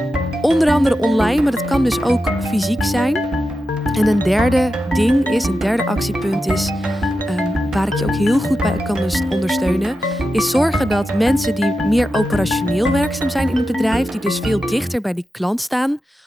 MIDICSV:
0, 0, Header, 1, 4, 480
1, 0, Start_track
1, 0, Key_signature, -1, "major"
1, 0, Tempo, 352941
1, 200, Time_signature, 12, 3, 24, 8
1, 20346, End_track
2, 0, Start_track
2, 0, Title_t, "Balafon"
2, 0, Program_c, 0, 12
2, 0, Note_on_c, 0, 62, 78
2, 0, Note_on_c, 0, 74, 66
2, 202, Note_off_c, 0, 62, 0
2, 210, Note_on_c, 0, 53, 80
2, 442, Note_off_c, 0, 74, 0
2, 450, Note_on_c, 0, 77, 63
2, 686, Note_off_c, 0, 53, 0
2, 688, Note_on_c, 0, 72, 70
2, 936, Note_on_c, 0, 60, 80
2, 1158, Note_off_c, 0, 72, 0
2, 1166, Note_off_c, 0, 77, 0
2, 1175, Note_on_c, 0, 72, 69
2, 1390, Note_off_c, 0, 60, 0
2, 1406, Note_on_c, 0, 60, 76
2, 1407, Note_on_c, 0, 74, 64
2, 1645, Note_on_c, 0, 65, 63
2, 1885, Note_off_c, 0, 60, 0
2, 1889, Note_off_c, 0, 72, 0
2, 2117, Note_off_c, 0, 74, 0
2, 2132, Note_on_c, 0, 53, 76
2, 2134, Note_on_c, 0, 74, 65
2, 2352, Note_off_c, 0, 65, 0
2, 2368, Note_on_c, 0, 65, 71
2, 2592, Note_off_c, 0, 65, 0
2, 2608, Note_off_c, 0, 53, 0
2, 2608, Note_on_c, 0, 65, 76
2, 2849, Note_off_c, 0, 74, 0
2, 2852, Note_on_c, 0, 77, 63
2, 3087, Note_off_c, 0, 65, 0
2, 3087, Note_on_c, 0, 55, 89
2, 3328, Note_off_c, 0, 77, 0
2, 3337, Note_on_c, 0, 79, 65
2, 3566, Note_off_c, 0, 55, 0
2, 3572, Note_on_c, 0, 74, 65
2, 3817, Note_on_c, 0, 62, 77
2, 4041, Note_off_c, 0, 74, 0
2, 4051, Note_off_c, 0, 79, 0
2, 4057, Note_on_c, 0, 74, 69
2, 4273, Note_off_c, 0, 62, 0
2, 4290, Note_on_c, 0, 62, 75
2, 4291, Note_on_c, 0, 76, 63
2, 4523, Note_off_c, 0, 62, 0
2, 4539, Note_on_c, 0, 62, 65
2, 4768, Note_off_c, 0, 76, 0
2, 4771, Note_off_c, 0, 74, 0
2, 5016, Note_on_c, 0, 50, 73
2, 5231, Note_off_c, 0, 62, 0
2, 5247, Note_on_c, 0, 62, 66
2, 5463, Note_off_c, 0, 62, 0
2, 5479, Note_on_c, 0, 62, 71
2, 5490, Note_off_c, 0, 50, 0
2, 5725, Note_on_c, 0, 74, 59
2, 5962, Note_off_c, 0, 62, 0
2, 5968, Note_on_c, 0, 53, 83
2, 6205, Note_off_c, 0, 74, 0
2, 6209, Note_on_c, 0, 77, 65
2, 6438, Note_on_c, 0, 72, 69
2, 6446, Note_off_c, 0, 53, 0
2, 6681, Note_on_c, 0, 60, 79
2, 6905, Note_off_c, 0, 72, 0
2, 6921, Note_on_c, 0, 72, 66
2, 6926, Note_off_c, 0, 77, 0
2, 7142, Note_off_c, 0, 60, 0
2, 7155, Note_on_c, 0, 74, 62
2, 7159, Note_on_c, 0, 60, 75
2, 7407, Note_on_c, 0, 65, 65
2, 7641, Note_off_c, 0, 60, 0
2, 7642, Note_off_c, 0, 72, 0
2, 7865, Note_off_c, 0, 74, 0
2, 7881, Note_on_c, 0, 53, 79
2, 7881, Note_on_c, 0, 74, 62
2, 8112, Note_off_c, 0, 65, 0
2, 8128, Note_on_c, 0, 65, 64
2, 8351, Note_off_c, 0, 65, 0
2, 8362, Note_off_c, 0, 53, 0
2, 8367, Note_on_c, 0, 65, 71
2, 8602, Note_off_c, 0, 74, 0
2, 8611, Note_on_c, 0, 77, 63
2, 8845, Note_off_c, 0, 65, 0
2, 8847, Note_on_c, 0, 55, 85
2, 9086, Note_off_c, 0, 77, 0
2, 9092, Note_on_c, 0, 79, 66
2, 9317, Note_on_c, 0, 74, 62
2, 9324, Note_off_c, 0, 55, 0
2, 9563, Note_on_c, 0, 62, 81
2, 9789, Note_off_c, 0, 74, 0
2, 9805, Note_on_c, 0, 74, 66
2, 9806, Note_off_c, 0, 79, 0
2, 10026, Note_off_c, 0, 62, 0
2, 10043, Note_on_c, 0, 62, 73
2, 10044, Note_on_c, 0, 76, 64
2, 10268, Note_off_c, 0, 62, 0
2, 10284, Note_on_c, 0, 62, 68
2, 10522, Note_off_c, 0, 76, 0
2, 10523, Note_off_c, 0, 74, 0
2, 10769, Note_on_c, 0, 70, 63
2, 10770, Note_on_c, 0, 50, 79
2, 10985, Note_off_c, 0, 62, 0
2, 11001, Note_on_c, 0, 62, 68
2, 11229, Note_off_c, 0, 62, 0
2, 11245, Note_off_c, 0, 50, 0
2, 11245, Note_on_c, 0, 62, 75
2, 11484, Note_off_c, 0, 70, 0
2, 11486, Note_on_c, 0, 74, 61
2, 11722, Note_off_c, 0, 62, 0
2, 11722, Note_on_c, 0, 53, 86
2, 11963, Note_off_c, 0, 74, 0
2, 11967, Note_on_c, 0, 77, 66
2, 12201, Note_off_c, 0, 53, 0
2, 12204, Note_on_c, 0, 72, 69
2, 12440, Note_on_c, 0, 60, 86
2, 12657, Note_off_c, 0, 72, 0
2, 12674, Note_on_c, 0, 72, 65
2, 12683, Note_off_c, 0, 77, 0
2, 12894, Note_off_c, 0, 60, 0
2, 12910, Note_on_c, 0, 74, 63
2, 12911, Note_on_c, 0, 60, 81
2, 13163, Note_on_c, 0, 65, 66
2, 13395, Note_off_c, 0, 60, 0
2, 13396, Note_off_c, 0, 72, 0
2, 13622, Note_off_c, 0, 74, 0
2, 13639, Note_on_c, 0, 53, 76
2, 13639, Note_on_c, 0, 74, 63
2, 13868, Note_off_c, 0, 65, 0
2, 13884, Note_on_c, 0, 65, 64
2, 14105, Note_off_c, 0, 65, 0
2, 14119, Note_off_c, 0, 53, 0
2, 14122, Note_on_c, 0, 65, 77
2, 14355, Note_on_c, 0, 77, 64
2, 14359, Note_off_c, 0, 74, 0
2, 14600, Note_off_c, 0, 65, 0
2, 14602, Note_on_c, 0, 55, 80
2, 14837, Note_off_c, 0, 77, 0
2, 14841, Note_on_c, 0, 79, 66
2, 15081, Note_off_c, 0, 55, 0
2, 15085, Note_on_c, 0, 74, 66
2, 15321, Note_on_c, 0, 62, 76
2, 15547, Note_off_c, 0, 74, 0
2, 15560, Note_off_c, 0, 79, 0
2, 15564, Note_on_c, 0, 74, 65
2, 15788, Note_off_c, 0, 62, 0
2, 15804, Note_on_c, 0, 62, 75
2, 15806, Note_on_c, 0, 76, 64
2, 16031, Note_off_c, 0, 62, 0
2, 16048, Note_on_c, 0, 62, 69
2, 16282, Note_off_c, 0, 74, 0
2, 16283, Note_off_c, 0, 76, 0
2, 16521, Note_on_c, 0, 50, 71
2, 16523, Note_on_c, 0, 70, 61
2, 16745, Note_off_c, 0, 62, 0
2, 16761, Note_on_c, 0, 62, 69
2, 16996, Note_off_c, 0, 62, 0
2, 17001, Note_off_c, 0, 50, 0
2, 17012, Note_on_c, 0, 62, 77
2, 17242, Note_off_c, 0, 70, 0
2, 17245, Note_on_c, 0, 74, 64
2, 17481, Note_on_c, 0, 53, 85
2, 17486, Note_off_c, 0, 62, 0
2, 17711, Note_off_c, 0, 74, 0
2, 17727, Note_on_c, 0, 74, 63
2, 17957, Note_off_c, 0, 74, 0
2, 17961, Note_off_c, 0, 53, 0
2, 17973, Note_on_c, 0, 74, 64
2, 18204, Note_on_c, 0, 60, 77
2, 18446, Note_on_c, 0, 70, 65
2, 18675, Note_off_c, 0, 60, 0
2, 18688, Note_off_c, 0, 74, 0
2, 18692, Note_on_c, 0, 60, 73
2, 18933, Note_on_c, 0, 69, 66
2, 19165, Note_off_c, 0, 70, 0
2, 19167, Note_off_c, 0, 60, 0
2, 19399, Note_on_c, 0, 53, 75
2, 19400, Note_on_c, 0, 65, 60
2, 19633, Note_off_c, 0, 69, 0
2, 19649, Note_on_c, 0, 69, 66
2, 19875, Note_off_c, 0, 65, 0
2, 19881, Note_off_c, 0, 53, 0
2, 19892, Note_on_c, 0, 65, 73
2, 20346, Note_off_c, 0, 65, 0
2, 20346, Note_off_c, 0, 69, 0
2, 20346, End_track
3, 0, Start_track
3, 0, Title_t, "Cello"
3, 0, Program_c, 1, 42
3, 193, Note_on_c, 1, 41, 89
3, 629, Note_off_c, 1, 41, 0
3, 682, Note_on_c, 1, 41, 76
3, 898, Note_off_c, 1, 41, 0
3, 917, Note_on_c, 1, 41, 84
3, 1586, Note_off_c, 1, 41, 0
3, 1632, Note_on_c, 1, 53, 93
3, 2304, Note_off_c, 1, 53, 0
3, 2347, Note_on_c, 1, 48, 90
3, 2787, Note_off_c, 1, 48, 0
3, 2839, Note_on_c, 1, 41, 88
3, 2949, Note_off_c, 1, 41, 0
3, 3084, Note_on_c, 1, 43, 88
3, 3517, Note_off_c, 1, 43, 0
3, 3568, Note_on_c, 1, 43, 78
3, 3783, Note_off_c, 1, 43, 0
3, 3813, Note_on_c, 1, 43, 88
3, 4475, Note_off_c, 1, 43, 0
3, 4525, Note_on_c, 1, 38, 86
3, 5191, Note_off_c, 1, 38, 0
3, 5244, Note_on_c, 1, 45, 85
3, 5677, Note_off_c, 1, 45, 0
3, 5724, Note_on_c, 1, 38, 81
3, 5833, Note_off_c, 1, 38, 0
3, 5964, Note_on_c, 1, 41, 87
3, 6396, Note_off_c, 1, 41, 0
3, 6441, Note_on_c, 1, 41, 80
3, 6659, Note_off_c, 1, 41, 0
3, 6680, Note_on_c, 1, 41, 84
3, 7347, Note_off_c, 1, 41, 0
3, 7402, Note_on_c, 1, 53, 84
3, 8068, Note_off_c, 1, 53, 0
3, 8117, Note_on_c, 1, 48, 87
3, 8552, Note_off_c, 1, 48, 0
3, 8601, Note_on_c, 1, 50, 85
3, 8710, Note_off_c, 1, 50, 0
3, 8839, Note_on_c, 1, 43, 96
3, 9272, Note_off_c, 1, 43, 0
3, 9311, Note_on_c, 1, 43, 80
3, 9532, Note_off_c, 1, 43, 0
3, 9549, Note_on_c, 1, 43, 86
3, 10220, Note_off_c, 1, 43, 0
3, 10268, Note_on_c, 1, 38, 88
3, 10939, Note_off_c, 1, 38, 0
3, 10996, Note_on_c, 1, 45, 87
3, 11430, Note_off_c, 1, 45, 0
3, 11476, Note_on_c, 1, 40, 83
3, 11586, Note_off_c, 1, 40, 0
3, 11724, Note_on_c, 1, 41, 85
3, 12154, Note_off_c, 1, 41, 0
3, 12192, Note_on_c, 1, 41, 79
3, 12411, Note_off_c, 1, 41, 0
3, 12435, Note_on_c, 1, 41, 84
3, 13103, Note_off_c, 1, 41, 0
3, 13162, Note_on_c, 1, 53, 82
3, 13826, Note_off_c, 1, 53, 0
3, 13886, Note_on_c, 1, 48, 90
3, 14315, Note_off_c, 1, 48, 0
3, 14358, Note_on_c, 1, 41, 85
3, 14466, Note_off_c, 1, 41, 0
3, 14593, Note_on_c, 1, 43, 91
3, 15028, Note_off_c, 1, 43, 0
3, 15083, Note_on_c, 1, 43, 78
3, 15297, Note_off_c, 1, 43, 0
3, 15316, Note_on_c, 1, 43, 88
3, 15983, Note_off_c, 1, 43, 0
3, 16030, Note_on_c, 1, 38, 88
3, 16701, Note_off_c, 1, 38, 0
3, 16764, Note_on_c, 1, 45, 87
3, 17195, Note_off_c, 1, 45, 0
3, 17227, Note_on_c, 1, 38, 79
3, 17341, Note_off_c, 1, 38, 0
3, 17474, Note_on_c, 1, 41, 88
3, 17910, Note_off_c, 1, 41, 0
3, 17964, Note_on_c, 1, 41, 73
3, 18179, Note_off_c, 1, 41, 0
3, 18194, Note_on_c, 1, 41, 80
3, 18864, Note_off_c, 1, 41, 0
3, 18917, Note_on_c, 1, 53, 84
3, 19586, Note_off_c, 1, 53, 0
3, 19631, Note_on_c, 1, 48, 90
3, 20069, Note_off_c, 1, 48, 0
3, 20122, Note_on_c, 1, 41, 83
3, 20231, Note_off_c, 1, 41, 0
3, 20346, End_track
4, 0, Start_track
4, 0, Title_t, "Djembe"
4, 190, Note_on_c, 9, 62, 59
4, 190, Note_on_c, 9, 64, 62
4, 321, Note_off_c, 9, 62, 0
4, 321, Note_on_c, 9, 62, 18
4, 326, Note_off_c, 9, 64, 0
4, 446, Note_on_c, 9, 63, 60
4, 457, Note_off_c, 9, 62, 0
4, 572, Note_on_c, 9, 62, 20
4, 582, Note_off_c, 9, 63, 0
4, 686, Note_off_c, 9, 62, 0
4, 686, Note_on_c, 9, 62, 64
4, 822, Note_off_c, 9, 62, 0
4, 923, Note_on_c, 9, 64, 66
4, 1030, Note_on_c, 9, 62, 51
4, 1059, Note_off_c, 9, 64, 0
4, 1151, Note_on_c, 9, 63, 67
4, 1166, Note_off_c, 9, 62, 0
4, 1287, Note_off_c, 9, 63, 0
4, 1515, Note_on_c, 9, 62, 53
4, 1628, Note_on_c, 9, 64, 71
4, 1651, Note_off_c, 9, 62, 0
4, 1764, Note_off_c, 9, 64, 0
4, 1876, Note_on_c, 9, 62, 71
4, 1876, Note_on_c, 9, 63, 72
4, 2012, Note_off_c, 9, 62, 0
4, 2012, Note_off_c, 9, 63, 0
4, 2113, Note_on_c, 9, 62, 23
4, 2237, Note_off_c, 9, 62, 0
4, 2237, Note_on_c, 9, 62, 54
4, 2362, Note_on_c, 9, 64, 76
4, 2373, Note_off_c, 9, 62, 0
4, 2484, Note_on_c, 9, 62, 23
4, 2498, Note_off_c, 9, 64, 0
4, 2611, Note_on_c, 9, 63, 83
4, 2620, Note_off_c, 9, 62, 0
4, 2721, Note_on_c, 9, 62, 66
4, 2747, Note_off_c, 9, 63, 0
4, 2857, Note_off_c, 9, 62, 0
4, 3081, Note_on_c, 9, 62, 80
4, 3081, Note_on_c, 9, 64, 82
4, 3217, Note_off_c, 9, 62, 0
4, 3217, Note_off_c, 9, 64, 0
4, 3317, Note_on_c, 9, 63, 76
4, 3449, Note_on_c, 9, 62, 26
4, 3453, Note_off_c, 9, 63, 0
4, 3585, Note_off_c, 9, 62, 0
4, 3687, Note_on_c, 9, 62, 24
4, 3788, Note_on_c, 9, 64, 78
4, 3823, Note_off_c, 9, 62, 0
4, 3924, Note_off_c, 9, 64, 0
4, 4025, Note_on_c, 9, 63, 77
4, 4161, Note_off_c, 9, 63, 0
4, 4401, Note_on_c, 9, 62, 59
4, 4518, Note_on_c, 9, 64, 75
4, 4537, Note_off_c, 9, 62, 0
4, 4654, Note_off_c, 9, 64, 0
4, 4756, Note_on_c, 9, 63, 76
4, 4880, Note_on_c, 9, 62, 23
4, 4892, Note_off_c, 9, 63, 0
4, 5016, Note_off_c, 9, 62, 0
4, 5122, Note_on_c, 9, 62, 56
4, 5246, Note_on_c, 9, 64, 73
4, 5258, Note_off_c, 9, 62, 0
4, 5382, Note_off_c, 9, 64, 0
4, 5493, Note_on_c, 9, 63, 76
4, 5608, Note_on_c, 9, 62, 59
4, 5629, Note_off_c, 9, 63, 0
4, 5744, Note_off_c, 9, 62, 0
4, 5968, Note_on_c, 9, 62, 73
4, 5968, Note_on_c, 9, 64, 70
4, 6087, Note_off_c, 9, 62, 0
4, 6087, Note_on_c, 9, 62, 23
4, 6104, Note_off_c, 9, 64, 0
4, 6214, Note_on_c, 9, 63, 69
4, 6223, Note_off_c, 9, 62, 0
4, 6332, Note_on_c, 9, 62, 23
4, 6350, Note_off_c, 9, 63, 0
4, 6443, Note_off_c, 9, 62, 0
4, 6443, Note_on_c, 9, 62, 73
4, 6579, Note_off_c, 9, 62, 0
4, 6686, Note_on_c, 9, 64, 73
4, 6807, Note_on_c, 9, 62, 56
4, 6822, Note_off_c, 9, 64, 0
4, 6928, Note_on_c, 9, 63, 74
4, 6943, Note_off_c, 9, 62, 0
4, 7064, Note_off_c, 9, 63, 0
4, 7287, Note_on_c, 9, 62, 54
4, 7397, Note_on_c, 9, 64, 73
4, 7423, Note_off_c, 9, 62, 0
4, 7533, Note_off_c, 9, 64, 0
4, 7629, Note_on_c, 9, 62, 70
4, 7629, Note_on_c, 9, 63, 70
4, 7765, Note_off_c, 9, 62, 0
4, 7765, Note_off_c, 9, 63, 0
4, 7871, Note_on_c, 9, 62, 23
4, 8007, Note_off_c, 9, 62, 0
4, 8107, Note_on_c, 9, 64, 78
4, 8232, Note_on_c, 9, 62, 22
4, 8243, Note_off_c, 9, 64, 0
4, 8350, Note_on_c, 9, 63, 75
4, 8368, Note_off_c, 9, 62, 0
4, 8459, Note_on_c, 9, 62, 61
4, 8486, Note_off_c, 9, 63, 0
4, 8595, Note_off_c, 9, 62, 0
4, 8825, Note_on_c, 9, 62, 70
4, 8825, Note_on_c, 9, 64, 75
4, 8945, Note_off_c, 9, 62, 0
4, 8945, Note_on_c, 9, 62, 22
4, 8961, Note_off_c, 9, 64, 0
4, 9058, Note_on_c, 9, 63, 73
4, 9081, Note_off_c, 9, 62, 0
4, 9176, Note_on_c, 9, 62, 24
4, 9194, Note_off_c, 9, 63, 0
4, 9299, Note_off_c, 9, 62, 0
4, 9299, Note_on_c, 9, 62, 78
4, 9435, Note_off_c, 9, 62, 0
4, 9544, Note_on_c, 9, 64, 70
4, 9667, Note_on_c, 9, 62, 57
4, 9680, Note_off_c, 9, 64, 0
4, 9779, Note_on_c, 9, 63, 71
4, 9803, Note_off_c, 9, 62, 0
4, 9915, Note_off_c, 9, 63, 0
4, 10144, Note_on_c, 9, 62, 55
4, 10267, Note_on_c, 9, 64, 68
4, 10280, Note_off_c, 9, 62, 0
4, 10403, Note_off_c, 9, 64, 0
4, 10508, Note_on_c, 9, 62, 73
4, 10508, Note_on_c, 9, 63, 72
4, 10644, Note_off_c, 9, 62, 0
4, 10644, Note_off_c, 9, 63, 0
4, 10752, Note_on_c, 9, 62, 23
4, 10864, Note_off_c, 9, 62, 0
4, 10864, Note_on_c, 9, 62, 56
4, 10980, Note_on_c, 9, 64, 73
4, 11000, Note_off_c, 9, 62, 0
4, 11104, Note_on_c, 9, 62, 23
4, 11116, Note_off_c, 9, 64, 0
4, 11240, Note_off_c, 9, 62, 0
4, 11346, Note_on_c, 9, 62, 60
4, 11482, Note_off_c, 9, 62, 0
4, 11690, Note_on_c, 9, 62, 75
4, 11690, Note_on_c, 9, 64, 67
4, 11816, Note_off_c, 9, 62, 0
4, 11816, Note_on_c, 9, 62, 24
4, 11826, Note_off_c, 9, 64, 0
4, 11942, Note_on_c, 9, 63, 72
4, 11952, Note_off_c, 9, 62, 0
4, 12056, Note_on_c, 9, 62, 23
4, 12078, Note_off_c, 9, 63, 0
4, 12175, Note_off_c, 9, 62, 0
4, 12175, Note_on_c, 9, 62, 70
4, 12311, Note_off_c, 9, 62, 0
4, 12414, Note_on_c, 9, 64, 73
4, 12534, Note_on_c, 9, 62, 52
4, 12550, Note_off_c, 9, 64, 0
4, 12670, Note_off_c, 9, 62, 0
4, 12670, Note_on_c, 9, 63, 65
4, 12806, Note_off_c, 9, 63, 0
4, 13024, Note_on_c, 9, 62, 53
4, 13139, Note_on_c, 9, 64, 70
4, 13160, Note_off_c, 9, 62, 0
4, 13275, Note_off_c, 9, 64, 0
4, 13390, Note_on_c, 9, 62, 68
4, 13526, Note_off_c, 9, 62, 0
4, 13627, Note_on_c, 9, 62, 21
4, 13748, Note_off_c, 9, 62, 0
4, 13748, Note_on_c, 9, 62, 51
4, 13864, Note_on_c, 9, 64, 68
4, 13884, Note_off_c, 9, 62, 0
4, 13998, Note_on_c, 9, 62, 21
4, 14000, Note_off_c, 9, 64, 0
4, 14118, Note_on_c, 9, 63, 70
4, 14134, Note_off_c, 9, 62, 0
4, 14243, Note_on_c, 9, 62, 54
4, 14254, Note_off_c, 9, 63, 0
4, 14379, Note_off_c, 9, 62, 0
4, 14605, Note_on_c, 9, 62, 63
4, 14605, Note_on_c, 9, 64, 66
4, 14741, Note_off_c, 9, 62, 0
4, 14741, Note_off_c, 9, 64, 0
4, 14837, Note_on_c, 9, 63, 64
4, 14973, Note_off_c, 9, 63, 0
4, 15083, Note_on_c, 9, 62, 65
4, 15219, Note_off_c, 9, 62, 0
4, 15324, Note_on_c, 9, 64, 62
4, 15460, Note_off_c, 9, 64, 0
4, 15573, Note_on_c, 9, 62, 20
4, 15573, Note_on_c, 9, 63, 60
4, 15689, Note_off_c, 9, 62, 0
4, 15689, Note_on_c, 9, 62, 19
4, 15709, Note_off_c, 9, 63, 0
4, 15825, Note_off_c, 9, 62, 0
4, 16054, Note_on_c, 9, 64, 60
4, 16190, Note_off_c, 9, 64, 0
4, 16302, Note_on_c, 9, 62, 61
4, 16302, Note_on_c, 9, 63, 60
4, 16427, Note_off_c, 9, 62, 0
4, 16427, Note_on_c, 9, 62, 19
4, 16438, Note_off_c, 9, 63, 0
4, 16563, Note_off_c, 9, 62, 0
4, 16663, Note_on_c, 9, 62, 45
4, 16779, Note_off_c, 9, 62, 0
4, 16779, Note_on_c, 9, 62, 20
4, 16779, Note_on_c, 9, 64, 60
4, 16895, Note_off_c, 9, 62, 0
4, 16895, Note_on_c, 9, 62, 19
4, 16915, Note_off_c, 9, 64, 0
4, 17025, Note_on_c, 9, 63, 60
4, 17031, Note_off_c, 9, 62, 0
4, 17150, Note_on_c, 9, 62, 48
4, 17161, Note_off_c, 9, 63, 0
4, 17286, Note_off_c, 9, 62, 0
4, 17497, Note_on_c, 9, 62, 70
4, 17497, Note_on_c, 9, 64, 68
4, 17610, Note_off_c, 9, 62, 0
4, 17610, Note_on_c, 9, 62, 22
4, 17633, Note_off_c, 9, 64, 0
4, 17731, Note_on_c, 9, 63, 67
4, 17746, Note_off_c, 9, 62, 0
4, 17844, Note_on_c, 9, 62, 22
4, 17867, Note_off_c, 9, 63, 0
4, 17962, Note_off_c, 9, 62, 0
4, 17962, Note_on_c, 9, 62, 70
4, 18098, Note_off_c, 9, 62, 0
4, 18203, Note_on_c, 9, 64, 66
4, 18327, Note_on_c, 9, 62, 52
4, 18339, Note_off_c, 9, 64, 0
4, 18450, Note_on_c, 9, 63, 64
4, 18463, Note_off_c, 9, 62, 0
4, 18586, Note_off_c, 9, 63, 0
4, 18817, Note_on_c, 9, 62, 50
4, 18941, Note_on_c, 9, 64, 67
4, 18953, Note_off_c, 9, 62, 0
4, 19077, Note_off_c, 9, 64, 0
4, 19161, Note_on_c, 9, 62, 67
4, 19297, Note_off_c, 9, 62, 0
4, 19411, Note_on_c, 9, 62, 21
4, 19530, Note_off_c, 9, 62, 0
4, 19530, Note_on_c, 9, 62, 46
4, 19640, Note_on_c, 9, 64, 66
4, 19666, Note_off_c, 9, 62, 0
4, 19772, Note_on_c, 9, 62, 21
4, 19776, Note_off_c, 9, 64, 0
4, 19891, Note_on_c, 9, 63, 66
4, 19908, Note_off_c, 9, 62, 0
4, 20016, Note_on_c, 9, 62, 49
4, 20027, Note_off_c, 9, 63, 0
4, 20152, Note_off_c, 9, 62, 0
4, 20346, End_track
0, 0, End_of_file